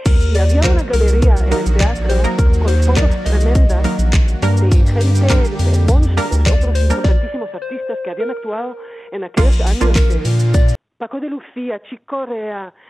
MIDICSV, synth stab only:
0, 0, Header, 1, 2, 480
1, 0, Start_track
1, 0, Tempo, 582524
1, 46, Time_signature, 4, 2, 24, 8
1, 8860, End_track
2, 0, Start_track
2, 0, Title_t, "Synth stab"
2, 0, Program_c, 0, 62
2, 527, Note_on_c, 0, 54, 76
2, 529, Note_on_c, 0, 58, 73
2, 529, Note_on_c, 0, 63, 70
2, 532, Note_on_c, 0, 70, 89
2, 999, Note_off_c, 0, 54, 0
2, 1000, Note_off_c, 0, 58, 0
2, 1000, Note_off_c, 0, 63, 0
2, 1002, Note_off_c, 0, 70, 0
2, 1246, Note_on_c, 0, 54, 84
2, 1247, Note_on_c, 0, 58, 76
2, 1247, Note_on_c, 0, 63, 75
2, 1249, Note_on_c, 0, 70, 88
2, 1640, Note_off_c, 0, 54, 0
2, 1641, Note_off_c, 0, 58, 0
2, 1641, Note_off_c, 0, 63, 0
2, 1641, Note_off_c, 0, 70, 0
2, 1845, Note_on_c, 0, 54, 81
2, 1846, Note_on_c, 0, 58, 75
2, 1847, Note_on_c, 0, 63, 77
2, 1849, Note_on_c, 0, 70, 89
2, 2239, Note_off_c, 0, 54, 0
2, 2240, Note_off_c, 0, 58, 0
2, 2241, Note_off_c, 0, 63, 0
2, 2241, Note_off_c, 0, 70, 0
2, 2444, Note_on_c, 0, 54, 81
2, 2445, Note_on_c, 0, 58, 74
2, 2447, Note_on_c, 0, 63, 72
2, 2448, Note_on_c, 0, 70, 89
2, 2918, Note_off_c, 0, 54, 0
2, 2918, Note_off_c, 0, 58, 0
2, 2919, Note_off_c, 0, 63, 0
2, 2920, Note_off_c, 0, 70, 0
2, 3166, Note_on_c, 0, 54, 78
2, 3168, Note_on_c, 0, 58, 72
2, 3169, Note_on_c, 0, 63, 69
2, 3171, Note_on_c, 0, 70, 87
2, 3560, Note_off_c, 0, 54, 0
2, 3561, Note_off_c, 0, 58, 0
2, 3561, Note_off_c, 0, 63, 0
2, 3562, Note_off_c, 0, 70, 0
2, 3646, Note_on_c, 0, 55, 95
2, 3647, Note_on_c, 0, 58, 92
2, 3648, Note_on_c, 0, 62, 90
2, 3650, Note_on_c, 0, 70, 105
2, 4222, Note_off_c, 0, 55, 0
2, 4222, Note_off_c, 0, 58, 0
2, 4223, Note_off_c, 0, 62, 0
2, 4224, Note_off_c, 0, 70, 0
2, 4366, Note_on_c, 0, 55, 95
2, 4367, Note_on_c, 0, 58, 86
2, 4369, Note_on_c, 0, 62, 85
2, 4369, Note_on_c, 0, 70, 104
2, 4839, Note_off_c, 0, 55, 0
2, 4839, Note_off_c, 0, 58, 0
2, 4840, Note_off_c, 0, 62, 0
2, 4840, Note_off_c, 0, 70, 0
2, 5084, Note_on_c, 0, 55, 98
2, 5086, Note_on_c, 0, 58, 91
2, 5086, Note_on_c, 0, 62, 95
2, 5088, Note_on_c, 0, 70, 110
2, 5479, Note_off_c, 0, 55, 0
2, 5480, Note_off_c, 0, 58, 0
2, 5480, Note_off_c, 0, 62, 0
2, 5481, Note_off_c, 0, 70, 0
2, 5684, Note_on_c, 0, 55, 80
2, 5686, Note_on_c, 0, 58, 73
2, 5687, Note_on_c, 0, 62, 76
2, 5688, Note_on_c, 0, 70, 87
2, 5805, Note_off_c, 0, 55, 0
2, 5806, Note_off_c, 0, 58, 0
2, 5807, Note_off_c, 0, 62, 0
2, 5807, Note_off_c, 0, 70, 0
2, 7722, Note_on_c, 0, 58, 100
2, 7723, Note_on_c, 0, 62, 89
2, 7725, Note_on_c, 0, 65, 109
2, 7960, Note_off_c, 0, 58, 0
2, 7961, Note_off_c, 0, 62, 0
2, 7962, Note_off_c, 0, 65, 0
2, 8081, Note_on_c, 0, 58, 78
2, 8083, Note_on_c, 0, 62, 72
2, 8085, Note_on_c, 0, 65, 90
2, 8635, Note_off_c, 0, 58, 0
2, 8636, Note_off_c, 0, 62, 0
2, 8637, Note_off_c, 0, 65, 0
2, 8860, End_track
0, 0, End_of_file